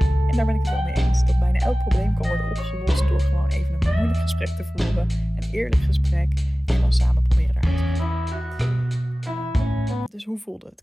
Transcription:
0.00 0.93 C#2 medium
0.00 0.69 A4 medium
0.00 kick medium
0.00 closed hi-hat medium
0.33 closed hi-hat medium
0.65 1.57 G5 medium
0.65 closed hi-hat medium
0.95 1.88 B1 medium
0.95 snare loud
0.95 closed hi-hat medium
1.28 closed hi-hat medium
1.60 2.21 G5 medium
1.60 closed hi-hat medium
1.91 2.84 A1 medium
1.91 kick loud
1.91 closed hi-hat medium
2.23 2.54 D#5 medium
2.23 closed hi-hat soft
2.55 2.88 C#5 medium
2.55 closed hi-hat medium
2.87 3.79 C#2 medium
2.87 3.85 C#5 medium
2.87 snare loud
2.87 closed hi-hat medium
3.19 closed hi-hat medium
3.51 closed hi-hat medium
3.82 4.75 E2 medium
3.82 kick loud
3.82 closed hi-hat medium
3.86 6.98 E5 medium
4.14 closed hi-hat soft
4.46 closed hi-hat medium
4.78 5.70 A1 medium
4.78 snare loud
4.78 closed hi-hat medium
5.10 closed hi-hat medium
5.42 closed hi-hat soft
5.73 6.66 C#2 medium
5.73 kick loud
5.73 closed hi-hat medium
6.05 closed hi-hat soft
6.37 closed hi-hat medium
6.68 7.61 B1 medium
6.68 snare medium
6.68 closed hi-hat medium
7.00 closed hi-hat medium
7.31 kick medium
7.31 closed hi-hat medium
7.63 8.56 E2 medium
7.63 7.96 C#4 medium
7.63 kick medium
7.63 crash medium
7.95 closed hi-hat soft
8.00 8.31 E4 medium
8.27 closed hi-hat soft
8.31 9.22 F#4 medium
8.59 9.52 B2 medium
8.59 cross-stick medium
8.59 closed hi-hat medium
8.91 closed hi-hat soft
9.23 closed hi-hat soft
9.27 9.56 E4 medium
9.55 10.06 A2 medium
9.55 kick medium
9.55 closed hi-hat medium
9.59 9.88 C#4 medium
9.87 10.06 B3 medium
9.87 closed hi-hat soft

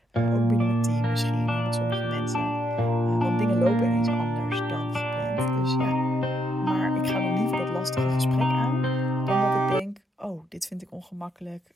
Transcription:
0.16 2.77 A#2 soft
0.60 1.47 D4 soft
1.04 3.65 A#3 soft
1.48 2.34 D4 soft
1.92 4.51 G4 soft
2.35 3.20 D4 soft
2.78 5.38 A#2 soft
3.21 4.07 D4 soft
3.66 5.47 A#3 soft
4.08 4.94 D4 soft
4.52 7.09 G4 soft
4.95 5.47 D4 soft
5.38 7.96 C3 medium
5.80 6.66 D#4 soft
6.23 8.83 C4 soft
6.67 7.52 D#4 soft
7.09 9.71 G4 soft
7.53 8.40 D#4 soft
7.97 9.79 C3 medium
8.41 9.27 D#4 soft
8.84 9.79 C4 soft
9.28 9.79 D#4 soft
9.28 9.73 G4 medium
9.71 9.79 G4 soft
9.71 9.79 A4 medium

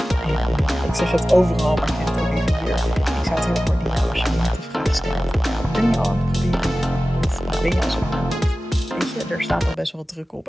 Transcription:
0.00 0.24 A#3 medium
0.00 0.24 C#4 medium
0.00 0.24 F4 medium
0.00 0.24 G#4 loud
0.10 0.56 A#1 loud
0.10 4.81 C#3 medium
0.10 4.81 A#3 medium
0.10 2.45 G#4 medium
0.10 0.22 A#4 medium
0.10 kick loud
0.10 closed hi-hat medium
0.29 0.36 A#4 medium
0.58 0.85 C#2 loud
0.58 kick loud
0.70 0.89 A#3 medium
0.70 0.89 C#4 medium
0.70 0.89 F4 medium
0.70 0.89 G#4 medium
0.70 snare loud
0.70 closed hi-hat medium
0.88 1.75 A#1 loud
0.99 1.19 A#3 medium
0.99 1.19 C#4 medium
0.99 1.19 F4 medium
0.99 1.19 G#4 loud
0.99 1.17 A#4 medium
1.18 closed hi-hat medium
1.29 closed hi-hat medium
1.59 open hi-hat medium
1.77 1.87 G#1 loud
1.77 2.03 A#3 medium
1.77 2.03 C#4 medium
1.77 2.03 F4 medium
1.77 2.03 G#4 loud
1.88 2.46 A#1 loud
1.88 snare loud
1.88 closed hi-hat medium
2.07 2.20 A#3 medium
2.07 2.20 C#4 medium
2.07 2.20 F4 medium
2.07 2.20 G#4 loud
2.07 closed hi-hat medium
2.18 2.30 C#5 medium
2.37 2.44 C#5 medium
2.48 2.93 A#1 loud
2.48 4.83 A#4 medium
2.48 2.60 D#5 medium
2.48 kick loud
2.48 closed hi-hat medium
2.66 2.73 D#5 medium
2.78 open hi-hat medium
2.96 3.23 C#2 loud
2.96 kick loud
3.07 3.27 A#3 loud
3.07 3.27 C#4 medium
3.07 3.27 F4 medium
3.07 3.27 G#4 loud
3.07 snare loud
3.07 closed hi-hat medium
3.26 3.82 A#1 loud
3.37 3.57 A#3 medium
3.37 3.57 C#4 medium
3.37 3.57 F4 medium
3.37 3.57 G#4 loud
3.37 3.49 D#5 medium
3.56 3.63 D#5 medium
3.56 closed hi-hat medium
3.67 kick loud
3.67 closed hi-hat medium
3.85 4.12 A#1 loud
3.96 4.16 A#3 medium
3.96 4.16 C#4 medium
3.96 4.16 F4 medium
3.96 4.16 G#4 medium
3.96 kick medium
3.96 open hi-hat medium
4.15 4.54 A#1 loud
4.15 cross-stick soft
4.26 snare loud
4.26 closed hi-hat medium
4.45 closed hi-hat medium
4.75 4.99 C4 medium
4.75 4.99 D#4 medium
4.75 4.99 F4 medium
4.75 4.99 A4 loud
4.75 cross-stick medium
4.85 5.31 F1 loud
4.85 9.57 D#3 medium
4.85 9.57 A3 medium
4.85 9.57 F4 medium
4.85 4.98 A4 medium
4.85 kick loud
4.85 closed hi-hat medium
5.05 5.12 A4 medium
5.34 5.61 A1 loud
5.34 kick loud
5.45 5.65 C4 medium
5.45 5.65 D#4 medium
5.45 5.65 F4 medium
5.45 5.65 A4 medium
5.45 snare loud
5.45 closed hi-hat medium
5.64 6.50 F1 loud
5.75 5.94 C4 medium
5.75 5.94 D#4 medium
5.75 5.94 F4 medium
5.75 5.94 A4 loud
5.75 5.92 A4 medium
5.94 closed hi-hat medium
6.05 closed hi-hat medium
6.34 open hi-hat medium
6.53 6.62 D#1 loud
6.53 6.78 C4 loud
6.53 6.78 D#4 medium
6.53 6.78 F4 medium
6.53 6.78 A4 loud
6.64 7.22 F1 loud
6.64 6.81 A4 loud
6.64 snare loud
6.64 closed hi-hat medium
6.83 6.95 C4 loud
6.83 6.95 D#4 medium
6.83 6.95 F4 medium
6.83 6.95 A4 loud
6.83 closed hi-hat medium
7.23 7.69 F1 loud
7.23 kick loud
7.23 closed hi-hat medium
7.53 7.65 A4 medium
7.53 open hi-hat medium
7.72 7.98 A1 loud
7.72 7.79 A4 medium
7.72 kick loud
7.72 closed hi-hat soft
7.83 8.02 C4 loud
7.83 8.02 D#4 medium
7.83 8.02 F4 medium
7.83 8.02 A4 loud
7.83 snare loud
7.83 closed hi-hat medium
8.01 8.28 F1 loud
8.12 8.32 C4 medium
8.12 8.32 D#4 medium
8.12 8.32 F4 medium
8.12 8.32 A4 loud
8.31 8.38 G#4 medium
8.31 closed hi-hat medium
8.42 8.54 G#4 medium
8.42 kick loud
8.42 closed hi-hat medium
8.72 kick medium
8.72 open hi-hat medium
8.75 open hi-hat soft
8.78 open hi-hat soft
8.81 open hi-hat soft
8.88 9.03 C4 medium
8.88 9.03 D#4 medium
8.88 9.03 F4 medium
8.88 9.03 C5 medium
8.88 cross-stick soft
8.88 open hi-hat soft
9.02 snare loud
9.02 closed hi-hat medium
9.20 closed hi-hat medium
9.50 9.59 A1 medium
9.50 9.59 C4 medium
9.50 9.59 D#4 medium
9.50 9.59 F4 medium
9.50 9.59 C5 loud
9.50 cross-stick soft
9.61 9.74 A#1 loud
9.61 9.74 C#3 medium
9.61 9.74 A#3 medium
9.61 9.74 G#4 medium
9.61 9.73 A#4 medium
9.61 kick loud
9.61 closed hi-hat medium

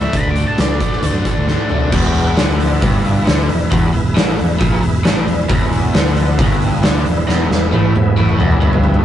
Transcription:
0.00 0.12 A2 medium
0.00 0.13 E3 medium
0.00 0.13 A3 medium
0.00 0.12 C#4 medium
0.00 0.11 E4 medium
0.00 0.12 A4 medium
0.00 0.11 C#5 medium
0.00 0.15 E5 medium
0.13 0.23 D2 medium
0.13 0.34 D3 medium
0.13 0.35 A3 medium
0.13 0.36 D4 medium
0.13 0.29 D#4 medium
0.13 0.29 G4 medium
0.13 0.29 A#4 medium
0.13 0.29 D#5 medium
0.13 kick loud
0.13 closed hi-hat medium
0.17 0.30 B5 loud
0.25 0.44 D2 medium
0.25 1.91 D4 medium
0.25 1.90 F#4 medium
0.25 1.91 A4 medium
0.25 1.91 D5 medium
0.31 0.44 D6 medium
0.36 0.56 D3 medium
0.36 0.57 A3 medium
0.36 0.57 D4 medium
0.36 closed hi-hat medium
0.47 0.60 A5 medium
0.57 0.77 C#2 medium
0.57 0.79 D3 medium
0.57 0.79 A3 medium
0.57 0.80 D4 medium
0.57 1.03 D5 loud
0.57 snare loud
0.57 closed hi-hat medium
0.80 1.01 D3 medium
0.80 1.02 A3 medium
0.80 1.03 D4 medium
0.80 kick medium
0.80 closed hi-hat medium
0.92 snare soft
1.03 1.12 D2 medium
1.03 1.24 D3 medium
1.03 1.25 A3 medium
1.03 1.26 D4 medium
1.03 closed hi-hat medium
1.14 1.24 F#2 medium
1.25 1.46 D3 medium
1.25 1.47 A3 medium
1.25 1.47 D4 medium
1.25 kick medium
1.25 closed hi-hat medium
1.36 1.55 D2 medium
1.47 1.68 D3 medium
1.47 1.69 A3 medium
1.47 1.70 D4 medium
1.47 snare soft
1.70 1.91 D3 medium
1.70 1.91 A3 medium
1.70 1.92 D4 medium
1.70 mid tom medium
1.81 floor tom medium
1.92 2.34 E1 medium
1.92 2.37 E2 loud
1.92 5.46 E4 medium
1.92 5.46 G#4 medium
1.92 5.46 B4 medium
1.92 5.46 E5 medium
1.92 kick loud
1.92 crash loud
2.15 open hi-hat medium
2.37 2.79 D2 medium
2.37 2.81 D3 medium
2.37 snare loud
2.37 open hi-hat medium
2.60 open hi-hat medium
2.81 3.24 G1 loud
2.81 3.26 G2 loud
2.81 kick loud
2.81 open hi-hat medium
3.05 open hi-hat medium
3.26 3.48 D2 medium
3.26 3.48 D3 loud
3.26 snare loud
3.26 open hi-hat medium
3.49 3.70 E1 medium
3.49 3.67 E2 medium
3.49 open hi-hat medium
3.71 3.92 E1 loud
3.71 3.92 E2 loud
3.71 kick loud
3.71 open hi-hat medium
3.93 4.15 E1 medium
3.93 4.11 E2 medium
3.93 open hi-hat medium
4.15 4.37 A1 loud
4.15 4.37 A2 loud
4.15 snare loud
4.15 open hi-hat medium
4.37 4.59 E1 medium
4.37 4.55 E2 medium
4.37 open hi-hat medium
4.60 4.81 A#1 loud
4.60 4.82 A#2 loud
4.60 kick loud
4.60 open hi-hat medium
4.82 5.04 E1 medium
4.82 5.00 E2 medium
4.82 open hi-hat medium
5.04 5.26 A1 loud
5.04 5.26 A2 loud
5.04 snare loud
5.04 open hi-hat medium
5.27 5.48 E1 medium
5.27 5.45 E2 medium
5.27 open hi-hat medium
5.48 5.91 E1 loud
5.48 5.93 E2 loud
5.48 9.02 E4 medium
5.48 9.01 G#4 medium
5.48 9.01 B4 medium
5.48 9.01 E5 medium
5.48 kick loud
5.48 open hi-hat medium
5.73 open hi-hat medium
5.94 6.35 D2 medium
5.94 6.38 D3 loud
5.94 snare loud
5.94 open hi-hat medium
6.17 open hi-hat medium
6.39 6.80 G1 loud
6.39 6.83 G2 loud
6.39 kick loud
6.39 open hi-hat medium
6.62 open hi-hat medium
6.83 7.04 D2 loud
6.83 7.05 D3 loud
6.83 snare loud
6.83 open hi-hat medium
7.05 7.26 E1 medium
7.05 7.23 E2 medium
7.05 open hi-hat medium
7.28 7.48 E1 loud
7.28 7.49 E2 loud
7.28 snare medium
7.50 7.71 E1 medium
7.50 7.68 E2 medium
7.50 snare medium
7.72 7.93 A1 loud
7.72 7.94 A2 loud
7.72 high tom medium
7.94 8.15 E1 medium
7.94 8.12 E2 medium
7.94 high tom medium
8.17 8.37 A1 medium
8.17 8.39 A2 loud
8.17 mid tom medium
8.29 mid tom medium
8.38 8.60 E1 medium
8.38 8.60 E2 loud
8.38 mid tom medium
8.51 mid tom medium
8.61 9.03 G1 medium
8.61 9.04 G2 loud
8.61 mid tom medium
8.73 floor tom medium
8.84 floor tom loud
8.94 floor tom medium

